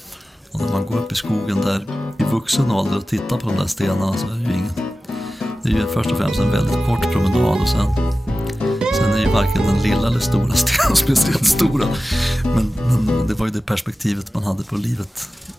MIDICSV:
0, 0, Header, 1, 4, 480
1, 0, Start_track
1, 0, Tempo, 320171
1, 892, Time_signature, 4, 2, 24, 8
1, 20116, End_track
2, 0, Start_track
2, 0, Title_t, "Steel-string acoustic guitar"
2, 0, Program_c, 0, 25
2, 9411, Note_on_c, 0, 71, 88
2, 10007, Note_off_c, 0, 71, 0
2, 10071, Note_on_c, 0, 68, 74
2, 10519, Note_off_c, 0, 68, 0
2, 10537, Note_on_c, 0, 68, 84
2, 10966, Note_off_c, 0, 68, 0
2, 11004, Note_on_c, 0, 66, 73
2, 11288, Note_off_c, 0, 66, 0
2, 11317, Note_on_c, 0, 68, 71
2, 11740, Note_off_c, 0, 68, 0
2, 13209, Note_on_c, 0, 73, 99
2, 13871, Note_off_c, 0, 73, 0
2, 13877, Note_on_c, 0, 69, 81
2, 14314, Note_off_c, 0, 69, 0
2, 14380, Note_on_c, 0, 68, 79
2, 14806, Note_off_c, 0, 68, 0
2, 14865, Note_on_c, 0, 68, 73
2, 14940, Note_off_c, 0, 68, 0
2, 15165, Note_on_c, 0, 71, 71
2, 15614, Note_off_c, 0, 71, 0
2, 20116, End_track
3, 0, Start_track
3, 0, Title_t, "Steel-string acoustic guitar"
3, 0, Program_c, 1, 25
3, 885, Note_on_c, 1, 52, 53
3, 887, Note_on_c, 1, 59, 55
3, 893, Note_on_c, 1, 62, 53
3, 897, Note_on_c, 1, 68, 62
3, 1189, Note_off_c, 1, 52, 0
3, 1190, Note_off_c, 1, 59, 0
3, 1194, Note_off_c, 1, 62, 0
3, 1195, Note_off_c, 1, 68, 0
3, 1364, Note_on_c, 1, 52, 71
3, 1373, Note_on_c, 1, 59, 64
3, 1380, Note_on_c, 1, 62, 74
3, 1383, Note_on_c, 1, 68, 82
3, 1531, Note_off_c, 1, 52, 0
3, 1535, Note_off_c, 1, 59, 0
3, 1539, Note_off_c, 1, 62, 0
3, 1540, Note_off_c, 1, 68, 0
3, 1847, Note_on_c, 1, 52, 54
3, 1858, Note_on_c, 1, 59, 60
3, 1861, Note_on_c, 1, 62, 58
3, 1866, Note_on_c, 1, 68, 59
3, 2151, Note_off_c, 1, 52, 0
3, 2157, Note_off_c, 1, 59, 0
3, 2158, Note_off_c, 1, 62, 0
3, 2160, Note_off_c, 1, 68, 0
3, 2324, Note_on_c, 1, 52, 72
3, 2329, Note_on_c, 1, 59, 77
3, 2335, Note_on_c, 1, 62, 75
3, 2339, Note_on_c, 1, 68, 73
3, 2491, Note_off_c, 1, 52, 0
3, 2494, Note_off_c, 1, 59, 0
3, 2497, Note_off_c, 1, 62, 0
3, 2499, Note_off_c, 1, 68, 0
3, 2808, Note_on_c, 1, 44, 53
3, 2816, Note_on_c, 1, 50, 54
3, 2816, Note_on_c, 1, 54, 49
3, 2820, Note_on_c, 1, 59, 57
3, 2826, Note_on_c, 1, 68, 59
3, 2827, Note_on_c, 1, 66, 56
3, 3112, Note_off_c, 1, 44, 0
3, 3116, Note_off_c, 1, 50, 0
3, 3116, Note_off_c, 1, 54, 0
3, 3118, Note_off_c, 1, 59, 0
3, 3121, Note_off_c, 1, 66, 0
3, 3121, Note_off_c, 1, 68, 0
3, 3291, Note_on_c, 1, 44, 71
3, 3297, Note_on_c, 1, 50, 75
3, 3300, Note_on_c, 1, 54, 83
3, 3306, Note_on_c, 1, 59, 72
3, 3306, Note_on_c, 1, 66, 81
3, 3309, Note_on_c, 1, 68, 77
3, 3456, Note_off_c, 1, 44, 0
3, 3459, Note_off_c, 1, 50, 0
3, 3460, Note_off_c, 1, 54, 0
3, 3463, Note_off_c, 1, 59, 0
3, 3463, Note_off_c, 1, 66, 0
3, 3465, Note_off_c, 1, 68, 0
3, 3781, Note_on_c, 1, 49, 58
3, 3782, Note_on_c, 1, 56, 61
3, 3786, Note_on_c, 1, 59, 56
3, 3789, Note_on_c, 1, 65, 60
3, 3794, Note_on_c, 1, 68, 62
3, 4079, Note_off_c, 1, 49, 0
3, 4080, Note_off_c, 1, 56, 0
3, 4082, Note_off_c, 1, 59, 0
3, 4083, Note_off_c, 1, 65, 0
3, 4086, Note_off_c, 1, 68, 0
3, 4267, Note_on_c, 1, 49, 74
3, 4277, Note_on_c, 1, 56, 78
3, 4280, Note_on_c, 1, 59, 77
3, 4286, Note_on_c, 1, 65, 81
3, 4286, Note_on_c, 1, 68, 84
3, 4424, Note_off_c, 1, 49, 0
3, 4429, Note_off_c, 1, 56, 0
3, 4431, Note_off_c, 1, 59, 0
3, 4434, Note_off_c, 1, 65, 0
3, 4434, Note_off_c, 1, 68, 0
3, 4754, Note_on_c, 1, 42, 59
3, 4758, Note_on_c, 1, 49, 51
3, 4760, Note_on_c, 1, 57, 60
3, 4763, Note_on_c, 1, 52, 64
3, 4763, Note_on_c, 1, 61, 58
3, 4772, Note_on_c, 1, 66, 64
3, 5046, Note_off_c, 1, 42, 0
3, 5048, Note_off_c, 1, 49, 0
3, 5049, Note_off_c, 1, 57, 0
3, 5051, Note_off_c, 1, 52, 0
3, 5051, Note_off_c, 1, 61, 0
3, 5055, Note_off_c, 1, 66, 0
3, 5220, Note_on_c, 1, 42, 73
3, 5225, Note_on_c, 1, 49, 74
3, 5226, Note_on_c, 1, 57, 77
3, 5230, Note_on_c, 1, 52, 75
3, 5233, Note_on_c, 1, 61, 85
3, 5236, Note_on_c, 1, 66, 86
3, 5381, Note_off_c, 1, 42, 0
3, 5384, Note_off_c, 1, 49, 0
3, 5385, Note_off_c, 1, 57, 0
3, 5386, Note_off_c, 1, 52, 0
3, 5388, Note_off_c, 1, 61, 0
3, 5389, Note_off_c, 1, 66, 0
3, 5701, Note_on_c, 1, 42, 56
3, 5706, Note_on_c, 1, 49, 58
3, 5710, Note_on_c, 1, 57, 58
3, 5713, Note_on_c, 1, 52, 60
3, 5716, Note_on_c, 1, 61, 66
3, 5718, Note_on_c, 1, 66, 65
3, 6000, Note_off_c, 1, 42, 0
3, 6003, Note_off_c, 1, 49, 0
3, 6005, Note_off_c, 1, 57, 0
3, 6006, Note_off_c, 1, 52, 0
3, 6008, Note_off_c, 1, 61, 0
3, 6009, Note_off_c, 1, 66, 0
3, 6180, Note_on_c, 1, 42, 75
3, 6186, Note_on_c, 1, 57, 78
3, 6188, Note_on_c, 1, 49, 77
3, 6189, Note_on_c, 1, 52, 80
3, 6191, Note_on_c, 1, 61, 85
3, 6196, Note_on_c, 1, 66, 86
3, 6342, Note_off_c, 1, 42, 0
3, 6345, Note_off_c, 1, 57, 0
3, 6346, Note_off_c, 1, 49, 0
3, 6346, Note_off_c, 1, 52, 0
3, 6347, Note_off_c, 1, 61, 0
3, 6350, Note_off_c, 1, 66, 0
3, 6670, Note_on_c, 1, 47, 52
3, 6670, Note_on_c, 1, 54, 57
3, 6680, Note_on_c, 1, 57, 57
3, 6680, Note_on_c, 1, 63, 58
3, 6683, Note_on_c, 1, 66, 64
3, 6965, Note_off_c, 1, 47, 0
3, 6965, Note_off_c, 1, 54, 0
3, 6970, Note_off_c, 1, 57, 0
3, 6970, Note_off_c, 1, 63, 0
3, 6972, Note_off_c, 1, 66, 0
3, 7144, Note_on_c, 1, 47, 74
3, 7150, Note_on_c, 1, 54, 71
3, 7151, Note_on_c, 1, 63, 85
3, 7153, Note_on_c, 1, 57, 71
3, 7158, Note_on_c, 1, 66, 75
3, 7304, Note_off_c, 1, 47, 0
3, 7307, Note_off_c, 1, 54, 0
3, 7308, Note_off_c, 1, 63, 0
3, 7309, Note_off_c, 1, 57, 0
3, 7311, Note_off_c, 1, 66, 0
3, 7620, Note_on_c, 1, 47, 54
3, 7623, Note_on_c, 1, 54, 54
3, 7625, Note_on_c, 1, 57, 62
3, 7631, Note_on_c, 1, 66, 62
3, 7633, Note_on_c, 1, 63, 56
3, 7920, Note_off_c, 1, 47, 0
3, 7922, Note_off_c, 1, 54, 0
3, 7923, Note_off_c, 1, 57, 0
3, 7926, Note_off_c, 1, 66, 0
3, 7927, Note_off_c, 1, 63, 0
3, 8100, Note_on_c, 1, 47, 73
3, 8102, Note_on_c, 1, 54, 82
3, 8105, Note_on_c, 1, 57, 75
3, 8111, Note_on_c, 1, 63, 78
3, 8114, Note_on_c, 1, 66, 82
3, 8262, Note_off_c, 1, 47, 0
3, 8264, Note_off_c, 1, 54, 0
3, 8265, Note_off_c, 1, 57, 0
3, 8268, Note_off_c, 1, 63, 0
3, 8269, Note_off_c, 1, 66, 0
3, 8584, Note_on_c, 1, 52, 62
3, 8587, Note_on_c, 1, 59, 59
3, 8595, Note_on_c, 1, 62, 66
3, 8600, Note_on_c, 1, 68, 67
3, 8882, Note_off_c, 1, 52, 0
3, 8884, Note_off_c, 1, 59, 0
3, 8888, Note_off_c, 1, 62, 0
3, 8891, Note_off_c, 1, 68, 0
3, 9060, Note_on_c, 1, 52, 82
3, 9070, Note_on_c, 1, 59, 77
3, 9070, Note_on_c, 1, 62, 81
3, 9076, Note_on_c, 1, 68, 82
3, 9222, Note_off_c, 1, 52, 0
3, 9227, Note_off_c, 1, 62, 0
3, 9228, Note_off_c, 1, 59, 0
3, 9230, Note_off_c, 1, 68, 0
3, 9543, Note_on_c, 1, 52, 58
3, 9548, Note_on_c, 1, 59, 60
3, 9551, Note_on_c, 1, 62, 63
3, 9561, Note_on_c, 1, 68, 61
3, 9842, Note_off_c, 1, 52, 0
3, 9845, Note_off_c, 1, 59, 0
3, 9846, Note_off_c, 1, 62, 0
3, 9851, Note_off_c, 1, 68, 0
3, 10015, Note_on_c, 1, 52, 76
3, 10020, Note_on_c, 1, 59, 78
3, 10030, Note_on_c, 1, 62, 84
3, 10031, Note_on_c, 1, 68, 86
3, 10180, Note_off_c, 1, 52, 0
3, 10182, Note_off_c, 1, 59, 0
3, 10187, Note_off_c, 1, 62, 0
3, 10188, Note_off_c, 1, 68, 0
3, 10498, Note_on_c, 1, 52, 58
3, 10504, Note_on_c, 1, 59, 56
3, 10509, Note_on_c, 1, 62, 63
3, 10509, Note_on_c, 1, 68, 61
3, 10799, Note_off_c, 1, 52, 0
3, 10802, Note_off_c, 1, 59, 0
3, 10805, Note_off_c, 1, 62, 0
3, 10805, Note_off_c, 1, 68, 0
3, 10976, Note_on_c, 1, 52, 81
3, 10980, Note_on_c, 1, 59, 76
3, 10987, Note_on_c, 1, 62, 84
3, 10988, Note_on_c, 1, 68, 83
3, 11140, Note_off_c, 1, 52, 0
3, 11142, Note_off_c, 1, 59, 0
3, 11145, Note_off_c, 1, 62, 0
3, 11146, Note_off_c, 1, 68, 0
3, 11456, Note_on_c, 1, 52, 57
3, 11458, Note_on_c, 1, 59, 63
3, 11466, Note_on_c, 1, 62, 63
3, 11466, Note_on_c, 1, 68, 69
3, 11758, Note_off_c, 1, 52, 0
3, 11759, Note_off_c, 1, 59, 0
3, 11763, Note_off_c, 1, 62, 0
3, 11763, Note_off_c, 1, 68, 0
3, 11935, Note_on_c, 1, 52, 82
3, 11938, Note_on_c, 1, 59, 83
3, 11942, Note_on_c, 1, 62, 89
3, 11947, Note_on_c, 1, 68, 88
3, 12099, Note_off_c, 1, 52, 0
3, 12101, Note_off_c, 1, 59, 0
3, 12103, Note_off_c, 1, 62, 0
3, 12105, Note_off_c, 1, 68, 0
3, 12408, Note_on_c, 1, 49, 57
3, 12409, Note_on_c, 1, 52, 61
3, 12413, Note_on_c, 1, 57, 62
3, 12415, Note_on_c, 1, 61, 57
3, 12420, Note_on_c, 1, 67, 67
3, 12714, Note_off_c, 1, 49, 0
3, 12714, Note_off_c, 1, 52, 0
3, 12716, Note_off_c, 1, 57, 0
3, 12717, Note_off_c, 1, 61, 0
3, 12720, Note_off_c, 1, 67, 0
3, 12893, Note_on_c, 1, 49, 76
3, 12898, Note_on_c, 1, 52, 75
3, 12900, Note_on_c, 1, 57, 86
3, 12902, Note_on_c, 1, 61, 92
3, 12907, Note_on_c, 1, 67, 90
3, 13058, Note_off_c, 1, 49, 0
3, 13060, Note_off_c, 1, 52, 0
3, 13061, Note_off_c, 1, 57, 0
3, 13062, Note_off_c, 1, 61, 0
3, 13065, Note_off_c, 1, 67, 0
3, 13375, Note_on_c, 1, 49, 59
3, 13384, Note_on_c, 1, 52, 61
3, 13384, Note_on_c, 1, 57, 63
3, 13388, Note_on_c, 1, 67, 63
3, 13394, Note_on_c, 1, 61, 64
3, 13677, Note_off_c, 1, 49, 0
3, 13681, Note_off_c, 1, 52, 0
3, 13681, Note_off_c, 1, 57, 0
3, 13683, Note_off_c, 1, 67, 0
3, 13686, Note_off_c, 1, 61, 0
3, 13860, Note_on_c, 1, 49, 81
3, 13860, Note_on_c, 1, 52, 83
3, 13863, Note_on_c, 1, 57, 91
3, 13873, Note_on_c, 1, 61, 83
3, 13878, Note_on_c, 1, 67, 83
3, 14021, Note_off_c, 1, 49, 0
3, 14021, Note_off_c, 1, 52, 0
3, 14022, Note_off_c, 1, 57, 0
3, 14027, Note_off_c, 1, 61, 0
3, 14030, Note_off_c, 1, 67, 0
3, 14340, Note_on_c, 1, 52, 60
3, 14350, Note_on_c, 1, 59, 56
3, 14352, Note_on_c, 1, 68, 62
3, 14353, Note_on_c, 1, 62, 68
3, 14638, Note_off_c, 1, 52, 0
3, 14643, Note_off_c, 1, 59, 0
3, 14645, Note_off_c, 1, 62, 0
3, 14645, Note_off_c, 1, 68, 0
3, 14821, Note_on_c, 1, 52, 76
3, 14825, Note_on_c, 1, 59, 77
3, 14829, Note_on_c, 1, 62, 92
3, 14839, Note_on_c, 1, 68, 88
3, 14980, Note_off_c, 1, 52, 0
3, 14983, Note_off_c, 1, 59, 0
3, 14985, Note_off_c, 1, 62, 0
3, 14990, Note_off_c, 1, 68, 0
3, 15297, Note_on_c, 1, 52, 59
3, 15300, Note_on_c, 1, 59, 59
3, 15305, Note_on_c, 1, 62, 62
3, 15316, Note_on_c, 1, 68, 64
3, 15596, Note_off_c, 1, 52, 0
3, 15598, Note_off_c, 1, 59, 0
3, 15600, Note_off_c, 1, 62, 0
3, 15606, Note_off_c, 1, 68, 0
3, 15775, Note_on_c, 1, 52, 80
3, 15783, Note_on_c, 1, 59, 79
3, 15792, Note_on_c, 1, 62, 77
3, 15794, Note_on_c, 1, 68, 87
3, 15937, Note_off_c, 1, 52, 0
3, 15941, Note_off_c, 1, 59, 0
3, 15946, Note_off_c, 1, 62, 0
3, 15947, Note_off_c, 1, 68, 0
3, 16244, Note_on_c, 1, 49, 58
3, 16255, Note_on_c, 1, 57, 59
3, 16256, Note_on_c, 1, 52, 57
3, 16260, Note_on_c, 1, 67, 64
3, 16265, Note_on_c, 1, 61, 62
3, 16549, Note_off_c, 1, 49, 0
3, 16555, Note_off_c, 1, 52, 0
3, 16555, Note_off_c, 1, 57, 0
3, 16557, Note_off_c, 1, 67, 0
3, 16559, Note_off_c, 1, 61, 0
3, 16733, Note_on_c, 1, 49, 74
3, 16736, Note_on_c, 1, 57, 85
3, 16738, Note_on_c, 1, 52, 78
3, 16744, Note_on_c, 1, 61, 89
3, 16745, Note_on_c, 1, 67, 87
3, 16895, Note_off_c, 1, 49, 0
3, 16897, Note_off_c, 1, 57, 0
3, 16898, Note_off_c, 1, 52, 0
3, 16901, Note_off_c, 1, 61, 0
3, 16901, Note_off_c, 1, 67, 0
3, 17222, Note_on_c, 1, 49, 63
3, 17223, Note_on_c, 1, 52, 58
3, 17228, Note_on_c, 1, 57, 67
3, 17228, Note_on_c, 1, 61, 57
3, 17237, Note_on_c, 1, 67, 67
3, 17518, Note_off_c, 1, 49, 0
3, 17518, Note_off_c, 1, 52, 0
3, 17520, Note_off_c, 1, 57, 0
3, 17520, Note_off_c, 1, 61, 0
3, 17525, Note_off_c, 1, 67, 0
3, 17697, Note_on_c, 1, 49, 86
3, 17700, Note_on_c, 1, 52, 91
3, 17703, Note_on_c, 1, 57, 85
3, 17705, Note_on_c, 1, 67, 83
3, 17708, Note_on_c, 1, 61, 87
3, 17857, Note_off_c, 1, 49, 0
3, 17858, Note_off_c, 1, 52, 0
3, 17860, Note_off_c, 1, 57, 0
3, 17861, Note_off_c, 1, 67, 0
3, 17862, Note_off_c, 1, 61, 0
3, 18165, Note_on_c, 1, 52, 64
3, 18167, Note_on_c, 1, 59, 60
3, 18169, Note_on_c, 1, 62, 59
3, 18173, Note_on_c, 1, 68, 65
3, 18468, Note_off_c, 1, 52, 0
3, 18469, Note_off_c, 1, 59, 0
3, 18470, Note_off_c, 1, 62, 0
3, 18472, Note_off_c, 1, 68, 0
3, 18653, Note_on_c, 1, 52, 73
3, 18655, Note_on_c, 1, 59, 91
3, 18657, Note_on_c, 1, 62, 79
3, 18663, Note_on_c, 1, 68, 89
3, 18814, Note_off_c, 1, 52, 0
3, 18815, Note_off_c, 1, 59, 0
3, 18816, Note_off_c, 1, 62, 0
3, 18819, Note_off_c, 1, 68, 0
3, 19143, Note_on_c, 1, 52, 56
3, 19144, Note_on_c, 1, 59, 64
3, 19152, Note_on_c, 1, 62, 62
3, 19155, Note_on_c, 1, 68, 69
3, 19437, Note_off_c, 1, 52, 0
3, 19437, Note_off_c, 1, 59, 0
3, 19441, Note_off_c, 1, 62, 0
3, 19442, Note_off_c, 1, 68, 0
3, 19600, Note_on_c, 1, 52, 83
3, 19613, Note_on_c, 1, 59, 86
3, 19616, Note_on_c, 1, 68, 99
3, 19619, Note_on_c, 1, 62, 89
3, 19767, Note_off_c, 1, 52, 0
3, 19773, Note_off_c, 1, 59, 0
3, 19774, Note_off_c, 1, 68, 0
3, 19776, Note_off_c, 1, 62, 0
3, 20116, End_track
4, 0, Start_track
4, 0, Title_t, "Upright bass"
4, 0, Program_c, 2, 32
4, 8568, Note_on_c, 2, 40, 80
4, 9341, Note_off_c, 2, 40, 0
4, 9517, Note_on_c, 2, 35, 73
4, 10294, Note_off_c, 2, 35, 0
4, 10471, Note_on_c, 2, 40, 81
4, 11250, Note_off_c, 2, 40, 0
4, 11423, Note_on_c, 2, 35, 73
4, 12205, Note_off_c, 2, 35, 0
4, 12399, Note_on_c, 2, 33, 80
4, 13174, Note_off_c, 2, 33, 0
4, 13358, Note_on_c, 2, 31, 74
4, 13774, Note_off_c, 2, 31, 0
4, 13849, Note_on_c, 2, 30, 74
4, 14260, Note_off_c, 2, 30, 0
4, 14319, Note_on_c, 2, 28, 76
4, 15093, Note_off_c, 2, 28, 0
4, 15286, Note_on_c, 2, 35, 73
4, 16057, Note_off_c, 2, 35, 0
4, 16244, Note_on_c, 2, 33, 82
4, 17015, Note_off_c, 2, 33, 0
4, 17203, Note_on_c, 2, 28, 67
4, 17974, Note_off_c, 2, 28, 0
4, 18157, Note_on_c, 2, 28, 76
4, 18929, Note_off_c, 2, 28, 0
4, 19118, Note_on_c, 2, 35, 70
4, 19890, Note_off_c, 2, 35, 0
4, 20116, End_track
0, 0, End_of_file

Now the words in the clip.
Och när man går upp i skogen där i vuxen ålder och tittar på de där stenarna så är det ju inget. Det är ju först och främst en väldigt kort promenad och sen, sen är ju varken den lilla eller stora stenen speciellt stora. Men, men det var ju det perspektivet man hade på livet,